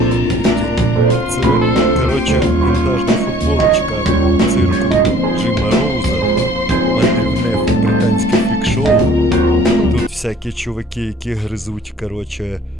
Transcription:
Already playing: fingered electric bass A#1, tine electric piano A#3 C4 D4 F4, string section A#4 A#5
0.00 clean electric guitar A4 C5
0.11 muted clean electric guitar stroke, closed hi-hat, muted conga
0.30 muted clean electric guitar stroke, kick, closed hi-hat
0.44 tenor saxophone D4, muted clean electric guitar stroke, snare, closed hi-hat, high conga
0.64 muted clean electric guitar stroke
0.77 fingered electric bass A#1, kick, closed hi-hat
0.96 fingered electric bass A#2, clean electric guitar D4 A4 C5
1.10 tenor saxophone F4, string section C5 C6, muted clean electric guitar stroke, closed hi-hat, muted conga, low conga
1.29 muted clean electric guitar stroke, muted fingered electric bass stroke
1.42 fingered electric bass A#1, tine electric piano A3 C4 D4 F4, clean electric guitar D4 A4 C5, kick, closed hi-hat, muted conga
1.61 tenor saxophone A4, muted clean electric guitar stroke
1.75 clean electric guitar D4 A4 C5, muted fingered electric bass stroke, snare, closed hi-hat, high conga
1.95 fingered electric bass D2, high conga
2.08 tenor saxophone G4, muted clean electric guitar stroke, snare, open hi-hat
2.28 fingered electric bass D2, clean electric guitar D4 A4 C5, snare, closed hi-hat, high conga
2.41 fingered electric bass D#2, tine electric piano F#3 A#3 C#4 F4, tenor saxophone F4, string section C#5 C#6, muted clean electric guitar stroke, kick, closed hi-hat, muted conga
2.47 tine electric piano G3
2.61 clean electric guitar F4 G4 C#5
2.74 muted clean electric guitar stroke, closed hi-hat, muted conga
2.93 muted fingered electric bass stroke, muted clean electric guitar stroke
3.07 tenor saxophone D#4, muted clean electric guitar stroke, snare, closed hi-hat, high conga
3.27 muted clean electric guitar stroke
3.41 fingered electric bass D#2, closed hi-hat
3.59 fingered electric bass D#3, clean electric guitar F4 G4 D#5, kick
3.73 muted clean electric guitar stroke, closed hi-hat, muted conga
3.93 muted clean electric guitar stroke
4.05 fingered electric bass D#2, tine electric piano G3 A#3 C#4 F4, clean electric guitar F4 G4 C#5, kick, closed hi-hat, muted conga
4.26 muted clean electric guitar stroke
4.39 muted clean electric guitar stroke, snare, closed hi-hat, high conga
4.57 fingered electric bass F2, muted clean electric guitar stroke, high conga
4.71 clean electric guitar F4 G4 C#5, snare, closed hi-hat
4.91 fingered electric bass G1, clean electric guitar F4 G4 D#5, kick, closed hi-hat, high conga
5.04 fingered electric bass G#1, tine electric piano F3 A#3 C4 D#4, string section C5 C6, muted clean electric guitar stroke, kick, closed hi-hat, muted conga
5.23 clean electric guitar F4 G#4 C5
5.37 muted clean electric guitar stroke, closed hi-hat, muted conga
5.56 muted clean electric guitar stroke, muted fingered electric bass stroke, kick
5.70 muted clean electric guitar stroke, snare, closed hi-hat, high conga
5.89 muted clean electric guitar stroke
6.04 fingered electric bass G#1, kick, closed hi-hat
6.21 fingered electric bass G#2, clean electric guitar F4 G#4 C5
6.36 muted clean electric guitar stroke, closed hi-hat, muted conga, low conga
6.55 muted fingered electric bass stroke, muted clean electric guitar stroke
6.68 fingered electric bass G#1, tine electric piano F3 A#3 C4 D#4, clean electric guitar F4 G#4 C5, kick, closed hi-hat, muted conga
6.88 muted clean electric guitar stroke
7.01 clean electric guitar F4 G#4 C5, muted fingered electric bass stroke, snare, closed hi-hat, high conga
7.21 fingered electric bass C2, high conga
7.35 muted clean electric guitar stroke, snare, closed hi-hat
7.54 fingered electric bass G#1, clean electric guitar F4 G#4 C5, high conga
7.67 fingered electric bass A1, tine electric piano G3 A3 C4 D#4, string section A4 A5, muted clean electric guitar stroke, kick, closed hi-hat, muted conga
7.86 clean electric guitar D#4 G4 C5
8.00 muted clean electric guitar stroke, closed hi-hat, muted conga
8.19 muted clean electric guitar stroke, muted fingered electric bass stroke, closed hi-hat
8.32 muted clean electric guitar stroke, snare, closed hi-hat, high conga
8.53 muted clean electric guitar stroke
8.66 fingered electric bass A1, kick, open hi-hat
8.85 fingered electric bass A2, clean electric guitar D#4 G4 D#5, kick
8.97 fingered electric bass D2, tine electric piano F#3 A#3 C4 F4, string section A#4 A#5, muted clean electric guitar stroke, closed hi-hat, muted conga, low conga
9.18 muted clean electric guitar stroke
9.31 fingered electric bass D#2, tine electric piano F#3 A#3 C4 F4, clean electric guitar D4 F#4 C5, kick, closed hi-hat
9.51 muted clean electric guitar stroke
9.65 muted clean electric guitar stroke, snare, closed hi-hat, high conga
9.83 fingered electric bass D2, muted clean electric guitar stroke, high conga
9.98 clean electric guitar D4 F#4 C5, snare, closed hi-hat

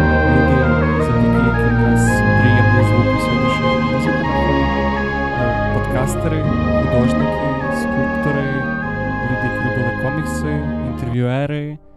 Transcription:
Already playing: double bass section D#2, cello section D#2, timpani D#3, harp D#3, violin section G3 D#4 A#4, viola section C5, oboe G5
0.11 harp A#3, violin section A#3
0.28 harp D#4, violin section D#4
0.45 violin section A#3, harp D#5
0.62 violin section G3, harp A#4, oboe F5
0.80 violin section A#3, oboe C#5, harp D#5
0.98 double bass section A#1, cello section A#2, violin section D#4, viola section A#4, oboe D#5, harp D#6
1.16 violin section A#3, harp A#5
1.33 violin section G3, harp D#5, oboe F5
1.52 violin section A#3, harp D#4, oboe G#5
1.69 harp A#3, violin section D#4, oboe G5
1.88 violin section A#3, harp D#4
2.05 double bass section G#1, harp G#2, cello section G#2, violin section G#3 G#4, viola section C5, oboe G#5
2.23 harp D#3, violin section C4
2.40 harp G#3, violin section D#4
2.60 violin section C4, harp D#4
2.78 violin section G#3, harp D#5, oboe C6
2.96 violin section C4, harp G#4
3.13 double bass section D#2, cello section D#2, violin section D#4, harp D#5
3.32 violin section C4, harp D#6
3.50 violin section G#3, harp G#4
3.69 violin section C4, harp D#4
3.86 harp G#3, violin section D#4
4.05 harp D#3, violin section C4, oboe G#5
4.24 double bass section C#2, cello section C#2, harp C#3, violin section G#3 C#4, viola section C#5, oboe A#5
4.43 violin section C#4, harp C#4
4.62 harp G#3, violin section F4
4.79 violin section C#4, harp F4
4.97 violin section G#3, harp C#5, oboe G#5
5.16 violin section C#4, harp G#4
5.35 double bass section G#1, cello section G#2, violin section F4, viola section D#5, harp F5
5.52 violin section C#4, harp C#6
5.71 violin section G#3, harp G#4, viola section C#5
5.90 violin section C#4, harp F4
6.07 harp G#3, violin section F4, viola section D#5
6.25 violin section C#4, harp C#4
6.44 cello section D#2, double bass section D#2, harp D#3, timpani D#3, violin section G#3 C4 G#4, oboe D#5
6.63 harp G#3, violin section C4
6.82 harp D#4, violin section D#4
7.01 violin section C4, harp C5
7.21 violin section G#3, harp G#4, oboe A#5
7.41 violin section C4, harp D#5
7.60 cello section D#2, double bass section D#2, harp D#3, violin section G3 C#4 G4, viola section C#5, oboe G#5
7.81 harp G3, violin section A#3
8.01 violin section C#4, harp D#4
8.21 violin section D#4, harp C#5
8.42 violin section C#4, harp G4, oboe G5
8.62 violin section A#3, harp D#5
8.82 double bass section G#1, cello section G#2, harp G#2, violin section G#3 C4 G#4, viola section C5, oboe G#5
9.04 harp D#3, violin section C4
9.23 harp G#3, violin section D#4
9.45 violin section C4, harp D#4
9.65 violin section G#3, harp C5
9.86 violin section C4, harp G#4
10.06 cello section D#2, double bass section D#2, violin section C4, harp D#5
10.26 harp C6
10.46 violin section D#4, harp G#4
10.66 harp D#4
10.87 harp G#3, violin section F4
11.08 harp D#3

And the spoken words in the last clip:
люди, завдяки яким у нас приємний звук, а сьогодні ще й музика на фоні, подкастери, художники, скульптори, люди, які робили комікси, інтерв'юери,